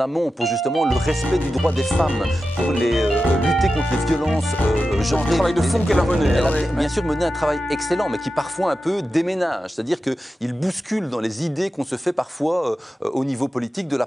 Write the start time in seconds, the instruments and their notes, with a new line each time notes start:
0.41 clean electric guitar F5
0.75 clean electric guitar G5
0.90 fingered electric bass A#1, clean electric guitar D5, bombo low, high timbale, long guiro
1.08 clean electric guitar A#4
1.24 upright piano D4 F4 A#4, bombo rim, high conga, high timbale, short guiro
1.40 high conga, high timbale, short guiro
1.57 fingered electric bass F2, clean electric guitar D5, high timbale, long guiro
1.76 clean electric guitar C5
1.90 fingered electric bass G1, upright piano D4 F4 A#4, bombo low, bombo rim, high conga, high timbale, short guiro
2.07 clean electric guitar A#4, bombo rim, high timbale, short guiro
2.24 fingered electric bass F1, clean electric guitar C5, bombo low, high timbale, long guiro
2.42 clean electric guitar D5
2.57 upright piano C4 F4 A4, clean electric guitar C5, bombo rim, high conga, high timbale, short guiro
2.75 clean electric guitar D5, high timbale, short guiro
2.91 fingered electric bass C2, clarinet F4, clean electric guitar D#5, high timbale, long guiro
3.09 clarinet A4, clean electric guitar F5
3.24 fingered electric bass F1, upright piano C4 F4 A4, bombo low, bombo rim, high conga, high timbale, short guiro
3.42 clarinet A#4, clean electric guitar G5, high timbale, short guiro
3.58 fingered electric bass A#1, bombo low, high timbale, long guiro
3.68 clarinet A4, clean electric guitar F5
3.76 clarinet D4, clean electric guitar D5
3.92 upright piano D4 F4 A#4, bombo rim, high conga, high timbale, short guiro
4.08 high conga, high timbale, short guiro
4.25 fingered electric bass F2, clarinet A#3, clean electric guitar A#4, high timbale, long guiro
4.43 clarinet D4, clean electric guitar D5
4.58 fingered electric bass A#1, upright piano D4 F4 A#4, bombo low, bombo rim, high conga, high timbale, short guiro
4.75 clarinet C4, clean electric guitar C5, high timbale, short guiro
4.92 fingered electric bass A#1, clarinet A#3, clean electric guitar A#4, bombo low, high timbale, long guiro
5.25 upright piano D4 F4 A#4, bombo rim, high conga, high timbale, short guiro
5.42 high conga, high timbale, short guiro
5.58 fingered electric bass F2, high conga, high timbale, long guiro
5.69 high conga, high timbale
5.80 high conga, low timbale
5.92 fingered electric bass A#1, upright piano D4 F4 A#4, bombo low, bombo rim, low conga, short guiro
6.03 low timbale
6.09 short guiro
6.14 low conga, low timbale
6.24 fingered electric bass A#1, upright piano D4 F4 A#4, clarinet D4, clean electric guitar A#4, bombo low, low conga, low timbale, long guiro